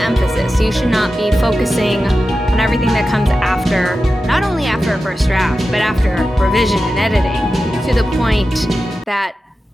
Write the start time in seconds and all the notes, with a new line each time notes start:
Already playing: A#2 C#4 D#4 E4 F#4 B4 D#5
0.07 B2
0.13 F#4 A#4, kick, closed hi-hat
0.35 B1 D#4, snare, closed hi-hat
0.51 B4, kick, closed hi-hat
0.73 D#4 C#5, closed hi-hat
0.85 A#1
0.91 F#4 D#5, snare, closed hi-hat
1.13 closed hi-hat
1.32 B1 A#3 C#4 D#4 G#4 A#4, kick, closed hi-hat
1.52 F#4, snare, closed hi-hat
1.61 B2
1.70 B2, snare, closed hi-hat
1.81 B2
1.90 E4, closed hi-hat
2.00 B1
2.09 F#4, kick, closed hi-hat
2.28 B2 D#4 G#5, closed hi-hat
2.48 A#5, kick, closed hi-hat
2.58 B2
2.67 C#2 D#4, closed hi-hat
2.78 B1
2.87 F#4 G#5, snare, closed hi-hat
3.07 C#2, closed hi-hat
3.26 B2 C#4 F#5, kick, closed hi-hat
3.45 F#4, closed hi-hat
3.56 B1
3.65 A#1 D#5, snare, closed hi-hat
3.75 B2
3.85 E4, closed hi-hat
3.95 B2
4.04 F#4, kick, closed hi-hat
4.24 B1 D#4, closed hi-hat
4.42 closed hi-hat
4.62 D#4, closed hi-hat
4.72 D#2
4.82 F#4, snare, closed hi-hat
5.01 closed hi-hat
5.19 B1 A#2 C#4 D#4 F#4 B4, kick, closed hi-hat
5.39 F#4, snare, closed hi-hat
5.50 B2
5.59 B2, snare, closed hi-hat
5.69 B2
5.78 E4, closed hi-hat
5.88 B1
5.98 F#4, kick, closed hi-hat
6.17 B2 D#4 A#5, closed hi-hat
6.37 B5, kick, closed hi-hat
6.47 B2
6.57 F#2 D#4, snare, closed hi-hat
6.68 B1
6.76 F#4 A#5, snare, closed hi-hat
6.96 F#2, closed hi-hat
7.15 B2 D#4 G#5, kick, closed hi-hat
7.34 F#4, closed hi-hat
7.44 B1
7.53 D#2 A#5, snare, closed hi-hat
7.65 B2
7.73 E4, closed hi-hat
7.84 B2
7.92 F#4, kick, snare, closed hi-hat
8.12 B1 D#4, closed hi-hat
8.32 kick, closed hi-hat
8.51 D#4 F#5, closed hi-hat
8.62 A#1
8.70 F#4 D#5, snare, closed hi-hat
8.91 snare, closed hi-hat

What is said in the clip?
emphasis. You should not be focusing on everything that comes after, not only after a first draft, but after revision and editing to the point that